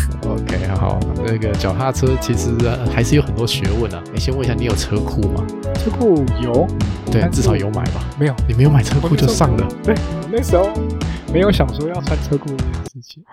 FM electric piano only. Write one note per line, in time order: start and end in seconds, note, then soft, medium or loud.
0.22 0.63 A3 medium
0.22 0.63 C#4 medium
0.22 0.63 E4 medium
0.22 0.30 G#4 medium
0.29 0.52 A4 medium
0.49 0.74 G#4 medium
0.49 0.74 C#5 medium
0.75 0.90 B4 medium
0.75 0.89 E5 medium
0.90 1.15 C#5 medium
0.90 1.15 F#5 medium
1.01 1.80 B3 medium
1.01 1.80 D4 medium
1.01 1.80 F#4 medium
1.01 1.80 A4 loud
2.33 2.74 B3 medium
2.33 2.74 D4 medium
2.33 2.74 F#4 medium
2.33 2.40 G4 medium
2.40 2.77 G#4 loud
2.85 3.70 B3 loud
2.85 3.71 C#4 medium
2.85 3.71 E4 medium
2.85 3.71 G#4 loud
4.43 4.84 B3 medium
4.43 4.84 C#4 medium
4.43 4.84 E4 medium
4.43 4.84 G#4 loud
4.96 5.17 B3 medium
4.96 5.17 C#4 medium
4.96 5.17 E4 medium
4.96 5.17 G#4 medium
5.23 6.01 A3 medium
5.23 6.01 C#4 medium
5.23 6.01 E4 medium
5.23 6.01 G#4 loud
6.54 6.95 A3 medium
6.54 6.95 C#4 medium
6.54 6.95 E4 medium
6.54 6.95 G#4 medium
7.06 7.92 A3 loud
7.06 7.92 C#4 medium
7.06 7.92 E4 medium
7.06 7.92 F#4 loud
8.64 9.05 A3 medium
8.64 9.05 C#4 medium
8.64 9.06 E4 medium
8.64 9.06 A4 medium
8.64 8.89 A5 medium
8.91 9.16 F#5 medium
9.17 9.38 A3 medium
9.17 9.38 C#4 medium
9.17 9.38 E4 medium
9.17 9.38 F#4 medium
9.17 9.42 E5 medium
9.43 10.22 A3 loud
9.43 10.22 B3 medium
9.43 10.22 D4 medium
9.43 10.22 F#4 loud
10.75 11.16 A3 medium
10.75 11.16 B3 medium
10.75 11.16 D4 medium
10.75 11.16 A4 loud
11.28 12.13 G#3 loud
11.28 12.13 B3 medium
11.28 12.13 C#4 medium
11.28 12.13 E4 loud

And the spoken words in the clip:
OK，好，那个脚踏车其实还是有很多学问啊。哎，先问一下，你有车库吗？车库有，嗯，对，至少有买吧？没有，你没有买车库就上了。对，我那时候。没有想说要穿车库这件事情。